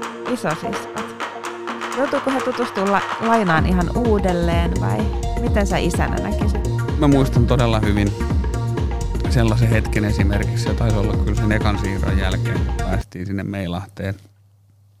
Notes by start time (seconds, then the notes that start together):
Already playing: F4 A#4 A#5
0.03 clap, closed hi-hat
0.27 A#3, kick, clap
0.51 clap, closed hi-hat
0.64 A#3
0.74 kick, clap
0.98 A#3, clap, closed hi-hat
1.21 kick, clap
1.35 A#3
1.45 clap, closed hi-hat
1.69 A#3, kick, clap
1.83 clap, closed hi-hat
1.92 clap, closed hi-hat
2.06 A#3, clap
2.16 kick, clap
2.30 clap
2.39 A#3, clap, closed hi-hat
2.53 clap
2.63 kick, clap
2.77 A#3, clap
2.87 clap, closed hi-hat
3.01 clap
3.10 A#4, kick, clap
3.24 clap
3.34 A#3, clap, closed hi-hat
3.48 A#3, clap
3.57 A#3, kick, tambourine, claves, shaker
3.71 closed hi-hat
3.81 A#1, closed hi-hat, tambourine
3.95 A#1 A#3, shaker
4.05 kick, cross-stick, snare, tambourine, shaker
4.19 A#1, percussion blips, claves
4.28 A#3, snare, closed hi-hat, open hi-hat, percussion blips
4.42 C#2, shaker
4.52 kick, tambourine, shaker
4.66 A#3, cross-stick
4.76 A#2, closed hi-hat, tambourine, claves
4.90 shaker
4.99 A#3, kick, cross-stick, snare, tambourine, shaker
5.13 snare, percussion blips
5.23 F1 F5, closed hi-hat, tambourine
5.37 A#1 A#3, percussion blips, claves, shaker
5.46 kick, tambourine, shaker
5.60 closed hi-hat
5.70 A#1 A#3, closed hi-hat, tambourine, percussion blips
5.84 A#1, shaker
5.94 kick, cross-stick, snare, tambourine, claves, shaker
6.08 A#1 A#3, percussion blips
6.17 D#5, closed hi-hat, tambourine, percussion blips
6.31 C#2 D#5, closed hi-hat, shaker
6.41 A#3, kick, tambourine, percussion blips, shaker
6.55 cross-stick, percussion blips, claves
6.65 A#2, closed hi-hat, tambourine
6.79 A#3, shaker
6.88 kick, cross-stick, snare, tambourine, shaker
7.02 closed hi-hat
7.12 F1 A#3 D#5, snare, closed hi-hat, tambourine, percussion blips, claves
7.26 A#1, percussion blips, shaker
7.36 kick, tambourine, shaker
7.49 A#3, closed hi-hat
7.59 A#1, closed hi-hat, tambourine
7.73 A#1, claves, shaker
7.83 A#3, kick, cross-stick, snare, tambourine, shaker
7.97 A#1, percussion blips
8.06 snare, closed hi-hat, open hi-hat, percussion blips
8.20 C#2 A#3, shaker
8.30 kick, tambourine, claves, shaker
8.44 cross-stick
8.53 A#2 A#3, closed hi-hat, tambourine
8.68 shaker
8.77 kick, cross-stick, snare, tambourine, shaker
8.91 A#3, snare, percussion blips, claves
9.00 F1, closed hi-hat, tambourine
9.15 A#1, percussion blips, shaker
9.24 A#3, kick, tambourine, shaker
9.38 closed hi-hat
9.48 A#1, closed hi-hat, tambourine, percussion blips, claves
9.62 A#1 A#3, shaker
9.72 kick, cross-stick, snare, tambourine, shaker
9.86 A#1, percussion blips
9.95 A#3, closed hi-hat, tambourine, percussion blips
10.09 C#2, closed hi-hat, claves, shaker
10.19 kick, tambourine, percussion blips, shaker
10.33 A#3, cross-stick, percussion blips
10.43 A#2, closed hi-hat, tambourine
10.56 shaker
10.66 A#4, kick, cross-stick, snare, tambourine, claves, shaker
10.80 closed hi-hat
10.89 F1 A#3, snare, closed hi-hat, tambourine, percussion blips
11.04 A#1 A#3, percussion blips, shaker
11.13 kick, tambourine, claves, shaker
11.27 closed hi-hat
11.37 A#1 A#3, closed hi-hat, tambourine
11.51 A#1, shaker
11.61 kick, cross-stick, snare, tambourine, shaker
11.74 A#1 A#3, percussion blips, claves
11.84 snare, closed hi-hat, open hi-hat, percussion blips
11.98 C#2, shaker
12.08 A#3, kick, tambourine, shaker
12.22 cross-stick
12.31 A#2, closed hi-hat, tambourine, claves
12.46 A#3, shaker
12.55 kick, cross-stick, snare, tambourine, shaker
12.69 snare, percussion blips
12.78 F1 A#3 F5, closed hi-hat, tambourine
12.93 A#1, percussion blips, claves, shaker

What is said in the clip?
isosiskot Joutuiko he tutustumaan la- lainaan ihan uudelleen vai miten sä isänä näkisit? Mä muistan todella hyvin sellaisen hetken esimerkiksi, se taisi olla kyllä sen ekan siirron jälkeen, kun päästiin sinne Meilahteen